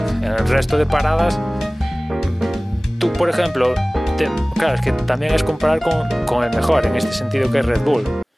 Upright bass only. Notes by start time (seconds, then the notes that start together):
0.08 F#1
0.38 E1
0.69 F1
1.00 G1
1.30 C2
1.61 D2
1.91 D#2
2.23 F2
2.53 G2
2.84 A#2
3.14 G#2
3.45 F2
3.76 G2
3.95 muted upright bass stroke
4.06 D#2
4.37 C#2
4.55 muted upright bass stroke
4.67 B1
4.98 A#1
5.29 G#1
5.48 muted upright bass stroke
5.60 F#1
5.80 muted upright bass stroke
5.91 A#1
6.22 C#2
6.41 muted upright bass stroke
6.53 D#2
6.83 F2
7.14 G#2
7.45 A#2
7.75 C3
8.06 D#2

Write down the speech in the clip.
en el resto de paradas tú, por ejemplo, claro, es que también es comparar con, con, el mejor en este sentido que es Red Bull.